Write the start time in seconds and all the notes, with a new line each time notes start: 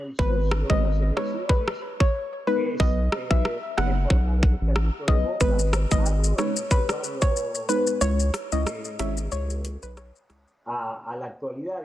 0.19 G#1 G#3 B3 D#4 B4, kick
0.51 cross-stick
0.69 G#1 G#3 B3 D#4 B4 D#5, kick
1.16 G#3 B3 D#4 B4 C#5, cross-stick
1.49 B4, kick
1.68 cross-stick
2.00 C#5, kick
2.47 G#3 B3 D#4 B4
2.79 B1 F#3 B3 D#4 B4 D#5, kick
3.12 cross-stick
3.30 B1 F#3 B3 D#4 B4 E5, kick
3.45 cross-stick
3.77 F#1 F#3 B3 D#4 B4 F#5, cross-stick
4.10 B1, kick
4.43 kick
4.61 A1
4.76 cross-stick
5.08 B1 F#3 B3 D#4 B4 D#5, kick
5.40 G#1 G#3 B3 D#4 B4, kick, shaker
5.59 shaker
5.73 cross-stick, shaker
5.91 G#1 G#3 B3 D#4 B4 D#5, kick, shaker
6.06 shaker
6.24 shaker
6.38 G#3 B3 D#4 B4 C#5, cross-stick, shaker
6.56 shaker
6.71 B4, kick, shaker
6.89 cross-stick, shaker
7.04 shaker
7.22 C#5, kick, shaker
7.36 shaker
7.55 shaker
7.69 G#3 B3 D#4 B4, shaker
7.87 shaker
8.01 C#2 G#3 C#4 E4 C#5, shaker
8.20 shaker
8.34 cross-stick, closed hi-hat, shaker
8.52 C#2 G#3 C#4 E4 C#5 D#5, shaker
8.67 cross-stick, shaker
8.85 shaker
8.99 G#1 G#3 C#4 E4 C#5 E5, cross-stick, closed hi-hat, shaker
9.17 shaker
9.32 C#2 C#5, shaker
9.50 shaker
9.65 closed hi-hat, shaker
9.83 B1 B4, shaker
9.97 C#5, cross-stick, shaker
10.16 shaker
10.29 C#2 G#3 C#4 E4 C#5, cross-stick, closed hi-hat, shaker
10.48 shaker